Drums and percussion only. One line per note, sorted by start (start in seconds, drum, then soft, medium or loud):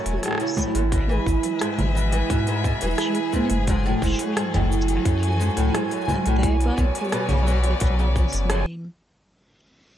0.06 open hi-hat soft
0.06 shaker soft
0.23 cross-stick soft
0.23 open hi-hat medium
0.23 shaker soft
0.26 cross-stick soft
0.28 cross-stick medium
0.31 cross-stick medium
0.33 cross-stick medium
0.35 cross-stick medium
0.38 cross-stick medium
0.38 open hi-hat soft
0.38 shaker soft
0.57 kick medium
0.57 low conga medium
0.57 shaker medium
0.75 open hi-hat soft
0.75 shaker soft
0.92 kick loud
0.92 open hi-hat medium
0.92 shaker soft
1.11 shaker soft
1.26 kick medium
1.26 shaker medium
1.43 open hi-hat soft
1.43 shaker soft
1.61 cross-stick medium
1.61 open hi-hat medium
1.61 shaker soft
1.79 open hi-hat soft
1.79 low conga medium
1.97 shaker medium
2.12 open hi-hat soft
2.12 shaker soft
2.30 kick loud
2.30 open hi-hat medium
2.30 shaker soft
2.47 open hi-hat soft
2.47 shaker soft
2.64 kick medium
2.64 shaker medium
2.81 open hi-hat soft
2.81 shaker soft
2.91 shaker soft
2.95 cross-stick medium
2.95 open hi-hat medium
2.95 shaker soft
2.99 shaker soft
3.07 shaker soft
3.12 open hi-hat soft
3.12 shaker soft
3.15 shaker soft
3.33 kick medium
3.33 shaker medium
3.50 open hi-hat soft
3.50 shaker soft
3.67 kick loud
3.67 open hi-hat medium
3.67 shaker soft
3.86 shaker soft
4.02 kick medium
4.02 shaker medium
4.19 open hi-hat soft
4.19 shaker soft
4.37 cross-stick loud
4.37 open hi-hat medium
4.37 shaker soft
4.54 open hi-hat soft
4.54 low conga medium
4.54 shaker soft
4.72 shaker medium
4.88 open hi-hat soft
4.88 shaker soft
5.05 kick loud
5.05 open hi-hat medium
5.05 shaker soft
5.23 open hi-hat soft
5.23 shaker soft
5.32 shaker soft
5.41 shaker medium
5.50 shaker soft
5.57 open hi-hat soft
5.57 shaker soft
5.75 cross-stick loud
5.75 open hi-hat medium
5.75 shaker soft
5.91 open hi-hat soft
5.91 shaker soft
5.97 shaker soft
6.01 shaker soft
6.05 low conga medium
6.05 shaker soft
6.09 kick medium
6.09 shaker medium
6.26 open hi-hat soft
6.26 shaker soft
6.43 kick loud
6.43 open hi-hat medium
6.43 shaker soft
6.60 open hi-hat soft
6.60 shaker soft
6.78 kick medium
6.78 shaker medium
6.95 open hi-hat soft
6.95 shaker soft
7.00 shaker soft
7.04 shaker soft
7.09 cross-stick medium
7.09 open hi-hat medium
7.09 shaker soft
7.13 shaker soft
7.22 shaker soft
7.26 open hi-hat soft
7.26 low conga medium
7.26 shaker soft
7.30 shaker soft
7.47 shaker medium
7.64 open hi-hat soft
7.80 kick loud
7.80 open hi-hat medium
7.80 shaker soft
7.99 shaker soft
8.16 kick loud
8.16 shaker medium
8.33 open hi-hat soft
8.33 shaker soft
8.50 cross-stick loud
8.50 open hi-hat medium
8.50 shaker soft